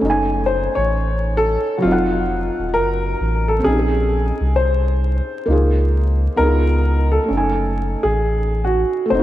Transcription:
0.00 0.68 F#1 loud
0.00 1.77 A3 medium
0.00 1.79 C#4 medium
0.05 1.82 D#4 medium
0.10 1.84 G#5 medium
0.46 0.73 C5 medium
0.75 1.57 A1 medium
0.75 1.33 C#5 loud
1.37 1.75 A4 loud
1.78 3.59 F#3 medium
1.78 1.83 F#4 medium
1.82 2.50 F1 medium
1.82 3.58 C4 medium
1.82 2.70 F4 loud
1.87 3.63 D#4 medium
1.92 3.66 F#5 medium
2.58 2.76 D#1 medium
2.74 3.15 F#1 loud
2.74 3.51 A#4 loud
3.20 3.60 A1 loud
3.48 3.64 A4 medium
3.59 5.40 C4 medium
3.64 4.32 A#1 medium
3.64 5.42 C#4 medium
3.64 4.52 G#4 loud
3.68 5.45 D#4 medium
3.73 3.77 G4 medium
3.79 5.50 G#4 medium
4.40 5.21 C2 medium
4.56 6.43 C5 loud
5.46 6.28 C#2 medium
5.46 6.37 A#3 medium
5.46 6.37 D#4 medium
5.50 6.39 F4 medium
5.50 6.40 G#4 medium
6.36 7.19 C#2 loud
6.36 7.28 B3 medium
6.36 7.29 D#4 medium
6.36 7.08 A#4 loud
6.40 6.47 E4 soft
6.40 7.31 G#4 medium
6.47 7.33 F4 medium
7.12 7.99 A4 medium
7.24 9.04 A3 medium
7.28 7.95 F#1 loud
7.28 9.07 C#4 medium
7.33 9.09 D#4 medium
7.37 9.11 G#5 medium
8.03 8.84 A1 medium
8.03 8.67 G#4 medium
8.64 9.07 F#4 medium
9.06 9.22 A3 medium
9.10 9.22 F1 loud
9.10 9.22 C4 medium
9.10 9.22 C5 loud
9.15 9.22 D#4 medium
9.19 9.22 F#4 medium

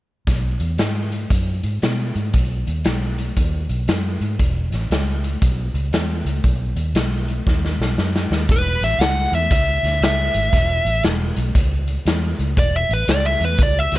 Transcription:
0.27 0.56 B1 medium
0.27 kick medium
0.27 snare soft
0.27 closed hi-hat medium
0.60 0.76 E2 medium
0.60 closed hi-hat medium
0.78 1.24 G#2 medium
0.78 snare medium
0.78 closed hi-hat medium
1.12 closed hi-hat soft
1.30 1.60 F#2 medium
1.30 kick medium
1.30 closed hi-hat medium
1.63 1.80 G#2 medium
1.63 closed hi-hat medium
1.82 2.11 B2 medium
1.82 snare loud
1.82 closed hi-hat medium
2.15 2.32 G#2 medium
2.15 closed hi-hat medium
2.34 2.63 B1 medium
2.34 kick medium
2.34 closed hi-hat medium
2.67 2.83 D#2 medium
2.67 closed hi-hat soft
2.85 3.30 B1 medium
2.85 snare medium
2.85 closed hi-hat medium
3.18 closed hi-hat soft
3.37 3.65 D#2 medium
3.37 kick medium
3.37 closed hi-hat medium
3.69 3.85 B1 medium
3.69 closed hi-hat soft
3.88 4.17 F#2 medium
3.88 snare loud
3.88 closed hi-hat medium
4.21 4.37 G#2 medium
4.21 closed hi-hat soft
4.39 4.68 E1 medium
4.39 kick medium
4.39 closed hi-hat medium
4.72 4.88 A1 medium
4.72 snare soft
4.72 closed hi-hat medium
4.90 5.35 C#2 medium
4.90 snare medium
4.90 closed hi-hat medium
5.24 closed hi-hat medium
5.42 5.71 B1 medium
5.42 kick loud
5.42 closed hi-hat medium
5.74 5.90 C#2 medium
5.74 closed hi-hat medium
5.93 6.21 E2 medium
5.93 snare loud
5.93 closed hi-hat medium
6.25 6.41 C#2 medium
6.25 closed hi-hat medium
6.44 6.73 B1 medium
6.44 kick medium
6.44 closed hi-hat medium
6.76 6.92 D#2 medium
6.76 closed hi-hat medium
6.94 7.40 B1 medium
6.94 snare loud
6.94 closed hi-hat medium
7.28 closed hi-hat medium
7.47 7.75 D#2 medium
7.47 kick loud
7.47 snare medium
7.65 snare soft
7.79 7.95 B1 medium
7.79 snare medium
7.98 8.26 F#2 medium
7.98 snare medium
8.16 snare medium
8.31 8.47 D#2 medium
8.31 snare medium
8.49 8.75 E1 medium
8.49 8.82 B4 medium
8.49 kick loud
8.49 snare soft
8.49 closed hi-hat medium
8.81 8.96 A1 medium
8.81 9.01 E5 medium
8.81 snare soft
8.81 closed hi-hat medium
8.98 9.26 C#2 medium
8.98 9.32 F#5 medium
8.98 snare loud
8.98 closed hi-hat medium
9.32 9.47 E2 medium
9.32 9.51 E5 medium
9.32 closed hi-hat medium
9.51 9.77 C#2 medium
9.51 10.01 E5 medium
9.51 kick loud
9.51 snare soft
9.51 closed hi-hat medium
9.83 9.98 D2 medium
9.83 snare soft
9.83 closed hi-hat medium
10.01 10.28 C#2 medium
10.01 11.02 E5 medium
10.01 snare loud
10.01 closed hi-hat medium
10.34 10.50 G#1 medium
10.34 closed hi-hat medium
10.53 10.80 E1 medium
10.53 kick medium
10.53 snare soft
10.53 closed hi-hat medium
10.85 11.00 A1 medium
10.85 closed hi-hat medium
11.03 11.30 E1 medium
11.03 snare loud
11.03 closed hi-hat medium
11.36 11.52 B1 medium
11.36 closed hi-hat medium
11.55 11.97 C#2 medium
11.55 kick loud
11.55 closed hi-hat medium
11.88 closed hi-hat medium
12.05 12.32 E2 medium
12.05 snare loud
12.05 closed hi-hat medium
12.39 12.54 C#2 medium
12.39 closed hi-hat medium
12.57 12.83 E1 medium
12.57 12.75 D5 medium
12.57 kick loud
12.57 closed hi-hat medium
12.77 12.92 E5 medium
12.89 13.05 A1 medium
12.89 closed hi-hat medium
12.93 13.09 B4 medium
13.08 13.34 C#2 medium
13.08 13.26 D5 loud
13.08 snare loud
13.08 closed hi-hat medium
13.27 13.43 E5 medium
13.40 13.55 E2 medium
13.40 closed hi-hat medium
13.45 13.60 B4 medium
13.58 13.86 C#2 medium
13.58 kick loud
13.58 closed hi-hat medium
13.63 13.79 D5 loud
13.79 13.94 E5 medium
13.91 13.99 D2 medium
13.91 snare soft
13.91 closed hi-hat medium

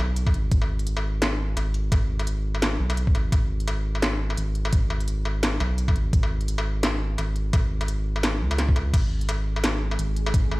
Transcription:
0.00 0.33 B1 loud
0.16 closed hi-hat medium
0.27 kick loud
0.27 struck metal medium
0.34 0.50 G#1 medium
0.34 closed hi-hat soft
0.52 1.56 G#1 loud
0.52 kick loud
0.52 closed hi-hat medium
0.62 struck metal soft
0.79 closed hi-hat soft
0.87 closed hi-hat medium
0.97 struck metal medium
1.22 snare loud
1.22 closed hi-hat medium
1.22 struck metal soft
1.57 1.91 G#1 loud
1.57 closed hi-hat medium
1.57 struck metal medium
1.74 closed hi-hat soft
1.92 2.79 G#1 loud
1.92 kick loud
1.92 closed hi-hat medium
1.92 struck metal medium
2.19 closed hi-hat soft
2.19 struck metal soft
2.27 closed hi-hat medium
2.55 struck metal soft
2.62 snare loud
2.62 closed hi-hat medium
2.80 3.14 B1 loud
2.90 closed hi-hat soft
2.90 struck metal medium
2.97 closed hi-hat medium
3.07 kick loud
3.15 3.31 G#1 medium
3.15 closed hi-hat soft
3.15 struck metal soft
3.32 4.37 G#1 loud
3.32 kick loud
3.32 closed hi-hat medium
3.32 struck metal medium
3.60 closed hi-hat soft
3.68 closed hi-hat medium
3.68 struck metal medium
3.95 struck metal soft
4.02 snare loud
4.02 closed hi-hat medium
4.30 struck metal medium
4.37 4.72 G#1 loud
4.37 closed hi-hat medium
4.55 closed hi-hat soft
4.65 struck metal medium
4.73 5.59 G#1 loud
4.73 kick loud
4.73 closed hi-hat medium
4.90 struck metal medium
5.00 closed hi-hat soft
5.08 closed hi-hat medium
5.25 struck metal medium
5.43 snare loud
5.43 closed hi-hat medium
5.60 5.95 B1 loud
5.60 struck metal medium
5.78 closed hi-hat medium
5.88 kick loud
5.88 struck metal medium
5.95 6.12 G#1 medium
5.95 closed hi-hat soft
6.13 7.17 G#1 loud
6.13 kick loud
6.13 closed hi-hat medium
6.23 struck metal medium
6.41 closed hi-hat soft
6.48 closed hi-hat medium
6.58 struck metal medium
6.83 snare loud
6.83 closed hi-hat medium
6.83 struck metal medium
7.18 7.53 G#1 loud
7.18 closed hi-hat medium
7.18 struck metal medium
7.36 closed hi-hat soft
7.53 8.43 G#1 loud
7.53 kick loud
7.53 closed hi-hat medium
7.53 struck metal medium
7.81 closed hi-hat soft
7.81 struck metal medium
7.88 closed hi-hat medium
8.16 struck metal medium
8.23 snare loud
8.23 closed hi-hat medium
8.41 8.93 C#2 medium
8.51 closed hi-hat soft
8.51 struck metal medium
8.58 snare medium
8.58 closed hi-hat medium
8.69 kick loud
8.76 closed hi-hat soft
8.76 struck metal medium
8.94 9.98 G#1 loud
8.94 10.60 G#3 medium
8.94 10.60 D#4 medium
8.94 10.60 G#4 medium
8.94 10.60 G#5 medium
8.94 kick loud
8.94 closed hi-hat medium
8.94 crash medium
8.94 struck metal medium
9.21 closed hi-hat soft
9.29 closed hi-hat medium
9.29 struck metal medium
9.56 struck metal medium
9.64 snare loud
9.64 closed hi-hat medium
9.91 struck metal medium
9.99 10.33 G#1 loud
9.99 closed hi-hat medium
10.16 closed hi-hat soft
10.26 struck metal medium
10.34 10.60 G#1 loud
10.34 kick loud
10.34 closed hi-hat medium
10.52 struck metal medium

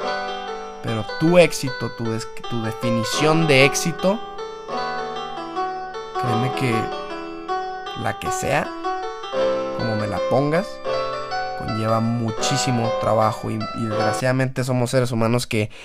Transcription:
0.00 3.13 G2 soft
0.00 3.14 G3 soft
0.00 3.16 B3 soft
0.05 3.17 D4 soft
0.05 0.27 B4 medium
0.28 0.48 G4 medium
0.48 0.81 A4 medium
0.88 1.07 G4 medium
1.09 1.28 B4 medium
1.27 1.67 A4 medium
1.67 2.00 B4 medium
2.05 2.38 A4 medium
2.44 2.63 G4 medium
2.64 2.83 A4 medium
2.83 3.02 C5 medium
3.03 3.22 B4 medium
3.13 4.69 E2 soft
3.13 4.70 G3 soft
3.17 4.71 B3 soft
3.21 3.41 E4 medium
3.42 3.61 G4 medium
3.60 3.94 F#4 medium
3.99 4.33 G4 medium
4.38 4.72 A4 medium
4.69 6.24 D#2 medium
4.69 6.25 A3 soft
4.69 6.26 B3 soft
4.77 4.97 B4 medium
4.98 5.17 A4 medium
5.16 5.36 G4 medium
5.37 5.56 E4 medium
5.56 5.89 F#4 medium
5.94 6.13 A4 medium
6.15 6.34 F#4 medium
6.24 9.32 E2 medium
6.24 9.33 G3 soft
6.28 9.34 B3 soft
6.33 6.52 G4 medium
6.53 6.72 E4 medium
6.72 6.91 F#4 medium
6.92 7.10 D4 medium
7.10 7.43 E4 medium
7.49 7.87 F#4 medium
7.86 8.25 G4 medium
8.25 8.63 F#4 medium
8.65 8.83 E4 medium
8.84 9.03 F#4 medium
9.03 9.22 A4 medium
9.23 9.41 G4 medium
9.33 10.84 C3 medium
9.33 10.86 G3 soft
9.33 10.87 C4 soft
9.39 10.88 E4 soft
9.39 9.73 A4 medium
9.79 9.98 B4 medium
10.00 10.18 D5 medium
10.17 10.55 C5 medium
10.55 10.93 D5 medium
10.85 12.37 C3 medium
10.85 12.38 A3 soft
10.85 12.39 D4 soft
10.93 11.12 E5 medium
11.13 11.31 D5 medium
11.31 11.69 F#5 medium
11.68 11.88 E5 medium
11.88 12.26 D5 medium
12.28 12.46 A4 medium
12.37 13.91 B2 medium
12.37 13.92 G3 soft
12.42 13.93 B3 soft
12.42 13.94 D4 soft
12.46 12.84 B4 medium
12.84 13.22 C5 medium
13.22 13.55 D5 medium
13.61 13.99 E5 medium
13.91 14.21 C3 medium
13.91 14.21 E3 soft
13.95 14.21 A3 soft
13.95 14.21 E4 soft
14.00 14.19 F#5 medium

